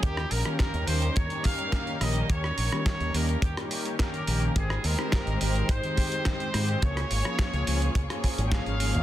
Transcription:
<<
  \new Staff \with { instrumentName = "Trumpet section" } { \time 4/4 \key ees \mixolydian \tempo 4 = 106 g'8 bes'8 bes'8 c''8 des''8 f''4 ees''8 | des''4 des''8 bes'8 g'8 r8 bes'4 | aes'8 bes'4 bes'8 c''2 | des''2~ des''8 r16. g''32 f''4 | }
  \new Staff \with { instrumentName = "String section" } { \time 4/4 \key ees \mixolydian <g des' ees' bes'>1~ | <g des' ees' bes'>1 | <aes ees' g' c''>1 | <bes f' aes' des''>1 | }
  \new Staff \with { instrumentName = "Analog polysynth" } { \time 4/4 \key ees \mixolydian <ees bes des'>16 r8 <ees bes des' g'>8. <ees bes des' g'>8 r16 <ees bes des' g'>8. <ees bes des' g'>8 <ees bes des' g'>8 | <ees bes des' g'>16 r8 <ees bes des' g'>8. <ees bes des' g'>8 r16 <ees bes des' g'>8. <ees bes des' g'>8 <ees bes des' g'>8 | <ees aes c' g'>16 r8 <ees aes c' g'>8. <ees aes c' g'>8 r16 <ees aes c' g'>8. <ees aes c'>8 <ees aes c' g'>8 | <f bes des'>16 r8 <f bes des' aes'>8. <f bes des' aes'>8 r16 <f bes des' aes'>8. <f bes des' aes'>8 <f bes des' aes'>8 | }
  \new Staff \with { instrumentName = "Fingered electric bass" } { \clef bass \time 4/4 \key ees \mixolydian ees,16 r16 bes,,16 r8 ees,16 ees,16 r16 ees,16 r4 r16 bes,,16 r16 | ees,16 r16 bes,,16 r8 ees,16 ees,16 r16 ees,16 r4 r16 bes,,16 r16 | aes,,16 r16 ees,16 r8 aes,,16 aes,,16 r16 aes,,16 r4 r16 aes,16 r16 | des,16 r16 aes,,16 r8 des,16 des,16 r16 des,16 r8 aes,,16 r16 aes,,8 f,16 | }
  \new DrumStaff \with { instrumentName = "Drums" } \drummode { \time 4/4 <hh bd>16 ss16 hho16 <hh ss>16 <hh bd sn>16 hh16 hho16 hh16 <hh bd>16 hh16 <hho bd>16 hh16 <hh bd sn>16 hh16 <hho ss>16 hh16 | <hh bd>16 ss16 hho16 ss16 <hh bd sn>16 hh16 hho16 hh16 <hh bd>16 <hh ss>16 hho16 hh16 <hh bd sn>16 hh16 hho16 hh16 | <hh bd>16 ss16 hho16 <hh ss>16 <hh bd sn>16 hh16 hho16 hh16 <hh bd>16 hh16 <hho bd>16 hh16 <hh bd sn>16 hh16 <hho ss>16 hh16 | <hh bd>16 <hh ss>16 hho16 ss16 <hh bd sn>16 hh16 hho16 hh16 <hh bd>16 <hh ss>16 <hho bd>16 hh16 <hh bd sn>16 hh16 hho16 hh16 | }
>>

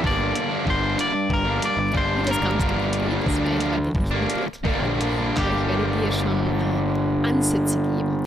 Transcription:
<<
  \new Staff \with { instrumentName = "Clean electric guitar" } { \time 4/4 \key g \minor \tempo 4 = 87 d''4 c''8 d''8 bes'8 d''8 c''8 bes'8~ | bes'2.~ bes'8 r8 | g'1 | }
  \new Staff \with { instrumentName = "Overdriven electric guitar" } { \time 4/4 \key g \minor <g, d g bes d'>8. <g bes d'>16 <g, d g bes d'>16 <g bes d'>16 <d g bes d'>8. <g bes d'>8. <g, d g bes d'>8 <d g bes d'>16 <g bes d'>16 | <g, d g bes d'>8. <g bes d'>16 <g, d g bes d'>16 <g bes d'>16 <d g bes d'>8. <g bes d'>8. <g, d g bes d'>8 <d g bes d'>16 <g bes d'>16 | <g, d g bes d'>1 | }
  \new Staff \with { instrumentName = "Picked electric bass" } { \clef bass \time 4/4 \key g \minor g,,8 r8 g,,8 r8 g,,8 r16 g,,4 g,,16 | g,,4 d,4 g,,8 r8. bes,,8. | g,,1 | }
  \new DrumStaff \with { instrumentName = "Drums" } \drummode { \time 4/4 bd8 hh8 bd8 hh8 bd8 hh8 bd8 hh8 | bd8 hh8 bd8 hh8 bd8 hh8 bd8 hh8 | <hc bd sn>4 r4 r4 r4 | }
>>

